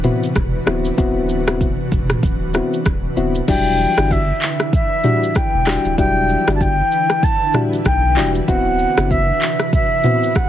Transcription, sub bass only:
0.00 0.11 D1 loud
0.36 0.59 E1 loud
0.67 0.91 D1 medium
0.98 1.75 D1 loud
1.92 2.16 E1 medium
2.23 2.61 D1 loud
2.86 3.10 D1 medium
3.17 3.41 D1 loud
3.48 3.86 E1 loud
3.98 4.31 G1 medium
5.54 5.78 E1 medium
5.85 5.95 D1 medium
5.98 6.36 E1 loud
6.47 6.81 G1 medium
7.86 8.18 B1 medium
8.17 8.41 E1 loud
8.48 8.86 D1 loud
8.98 9.31 F#1 medium

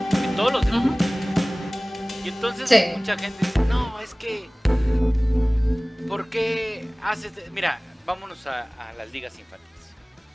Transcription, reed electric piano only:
0.00 0.99 G3 loud
0.00 1.00 B3 medium
0.00 1.00 D4 medium
0.00 1.01 B4 loud
3.55 3.78 E3 medium
3.55 3.79 B3 medium
3.55 3.80 C4 medium
3.55 3.80 A4 medium
4.65 7.94 E3 medium
4.65 7.95 B3 medium
4.65 7.95 C4 medium
4.65 7.96 A4 medium

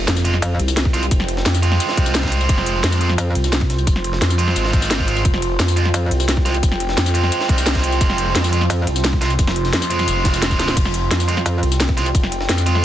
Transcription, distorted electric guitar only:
0.25 0.34 G#3 medium
0.25 0.34 C4 medium
0.25 0.34 F4 loud
0.94 1.03 G#3 medium
0.94 1.03 C4 medium
0.94 1.03 F4 medium
1.63 2.99 G#3 medium
1.63 2.99 C4 medium
1.63 2.99 F4 loud
3.01 3.10 G#3 medium
3.01 3.10 C4 medium
3.01 3.10 F4 medium
4.38 5.06 G#3 medium
4.38 5.06 C4 medium
4.38 5.06 F4 loud
5.07 5.22 G#3 medium
5.07 5.22 C4 medium
5.07 5.22 F4 medium
5.77 5.85 G#3 medium
5.77 5.85 C4 medium
5.77 5.85 F4 medium
6.45 6.54 G#3 medium
6.45 6.54 C4 medium
6.45 6.54 F4 medium
7.14 8.51 G#3 medium
7.14 8.51 C4 medium
7.14 8.51 F4 loud
8.52 8.61 G#3 medium
8.52 8.61 C4 medium
8.52 8.61 F4 loud
9.21 9.30 G#3 medium
9.21 9.30 C4 medium
9.21 9.30 F4 medium
9.90 10.58 G#3 medium
9.90 10.58 C4 medium
9.90 10.58 F4 loud
10.59 10.73 G#3 medium
10.59 10.73 C4 medium
10.59 10.73 F4 medium
11.28 11.37 G#3 medium
11.28 11.37 C4 medium
11.28 11.37 F4 loud
11.97 12.06 G#3 medium
11.97 12.06 C4 medium
11.97 12.06 F4 medium
12.66 12.84 G#3 medium
12.66 12.84 C4 medium
12.66 12.84 F4 loud

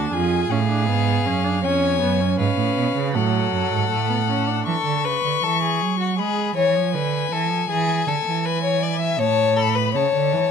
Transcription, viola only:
0.00 0.14 D4 medium
0.13 0.50 F4 medium
0.51 0.59 C#4 medium
0.69 0.88 D4 medium
0.88 1.28 B3 medium
1.26 1.46 C#4 medium
1.44 1.63 D4 medium
1.64 2.01 C#4 medium
2.01 2.22 B3 medium
2.20 3.14 C#4 medium
3.15 3.89 F#3 medium
3.91 4.09 A3 medium
4.10 4.17 B3 medium
4.29 4.49 C#4 medium
4.47 4.66 D4 soft

